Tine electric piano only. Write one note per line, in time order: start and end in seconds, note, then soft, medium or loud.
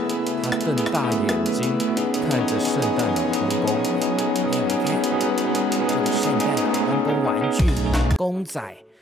0.00 0.74 A3 medium
0.00 0.75 B3 medium
0.00 0.76 E4 medium
0.00 0.77 G#4 loud
0.76 1.01 A3 medium
0.76 1.01 B3 medium
0.76 1.01 E4 medium
0.76 1.02 G#4 loud
1.02 1.26 A3 medium
1.02 1.27 B3 medium
1.02 1.27 E4 medium
1.02 1.27 G#4 loud
1.28 1.60 A3 medium
1.28 1.61 B3 medium
1.28 1.61 E4 medium
1.28 1.61 G#4 medium
1.62 1.86 A3 medium
1.62 1.86 B3 medium
1.62 1.87 E4 medium
1.62 1.87 G#4 medium
1.87 1.94 A3 medium
1.87 1.95 B3 medium
1.87 1.95 E4 medium
1.87 1.96 F#4 medium
1.96 2.11 B3 medium
1.96 2.11 C#4 medium
1.96 2.12 D#4 medium
1.96 2.12 G#4 loud
2.13 2.37 B3 medium
2.13 2.37 C#4 medium
2.13 2.38 D#4 medium
2.13 2.38 G#4 medium
2.38 2.62 B3 medium
2.38 2.63 C#4 medium
2.38 2.63 D#4 medium
2.38 2.64 G#4 loud
2.63 2.80 B3 medium
2.63 2.80 C#4 medium
2.63 2.81 D#4 medium
2.68 2.82 G#4 loud
2.81 3.05 B3 medium
2.81 3.05 C#4 medium
2.81 3.06 D#4 medium
2.81 3.06 G#4 medium
3.06 3.30 B3 medium
3.06 3.31 C#4 medium
3.06 3.31 D#4 medium
3.06 3.32 G#4 medium
3.31 3.48 B3 medium
3.31 3.49 C#4 medium
3.31 3.49 D#4 medium
3.36 3.50 G#4 loud
3.49 3.73 B3 medium
3.49 3.74 C#4 medium
3.49 3.74 D#4 medium
3.49 3.74 G#4 medium
3.75 3.98 B3 medium
3.75 3.99 C#4 medium
3.75 4.00 D#4 medium
3.75 4.00 G#4 loud
3.99 4.16 B3 medium
3.99 4.17 C#4 medium
3.99 4.18 D#4 medium
4.04 4.18 G#4 loud
4.17 4.41 B3 medium
4.17 4.42 C#4 medium
4.17 4.42 D#4 medium
4.17 4.43 G#4 medium
4.43 4.66 B3 medium
4.43 4.67 C#4 medium
4.43 4.68 D#4 medium
4.43 4.68 G#4 loud
4.67 4.84 B3 loud
4.67 4.85 C#4 medium
4.67 4.86 D#4 medium
4.72 4.86 G#4 loud
4.85 5.10 B3 medium
4.85 5.10 C#4 medium
4.85 5.10 D#4 medium
4.85 5.11 G#4 medium
5.11 5.18 B3 medium
5.11 5.19 C#4 medium
5.11 5.20 D#4 medium
5.11 5.20 G#4 loud
5.19 5.44 B3 medium
5.19 5.44 C#4 medium
5.19 5.44 D#4 medium
5.19 5.45 G#4 medium
5.45 5.52 B3 medium
5.45 5.53 C#4 medium
5.45 5.54 D#4 medium
5.45 5.54 G#4 loud
5.54 5.78 B3 medium
5.54 5.78 C#4 medium
5.54 5.79 D#4 medium
5.54 5.79 G#4 loud
5.79 5.86 B3 medium
5.79 5.87 C#4 medium
5.79 5.88 D#4 medium
5.79 5.88 G#4 loud
5.88 6.12 B3 medium
5.88 6.12 C#4 medium
5.88 6.13 D#4 medium
5.88 6.13 G#4 medium
6.13 6.21 B3 loud
6.13 6.21 C#4 medium
6.13 6.22 D#4 medium
6.13 6.22 G#4 loud
6.22 6.38 B3 medium
6.22 6.39 C#4 medium
6.22 6.39 D#4 medium
6.22 6.39 G#4 medium
6.39 6.55 B3 medium
6.39 6.56 C#4 medium
6.39 6.56 D#4 medium
6.39 6.56 G#4 loud
6.56 6.72 B3 medium
6.56 6.73 C#4 medium
6.56 6.73 D#4 medium
6.56 6.73 G#4 loud
6.73 6.89 B3 medium
6.73 6.90 C#4 medium
6.73 6.90 D#4 medium
6.73 6.91 G#4 loud
6.90 7.06 B3 medium
6.90 7.07 C#4 medium
6.90 7.07 D#4 medium
6.90 7.08 G#4 loud
7.07 7.23 B3 medium
7.07 7.24 C#4 medium
7.07 7.24 D#4 medium
7.07 7.25 G#4 loud
7.24 7.40 B3 medium
7.24 7.41 C#4 medium
7.24 7.41 D#4 medium
7.24 7.42 G#4 medium
7.41 7.58 B3 medium
7.41 7.58 C#4 medium
7.41 7.58 D#4 medium
7.41 7.59 G#4 loud
7.58 7.82 A3 medium
7.58 7.83 C#4 medium
7.84 8.07 A3 medium
7.84 8.08 C#4 medium
7.84 8.09 D#4 medium
7.84 8.09 G#4 loud
8.08 8.16 A3 medium
8.08 8.16 C#4 medium
8.08 8.16 D#4 medium
8.13 8.16 G#4 loud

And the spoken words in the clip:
它瞪大眼睛看着圣诞老公公，哎，你看。这个圣诞老公公玩具公仔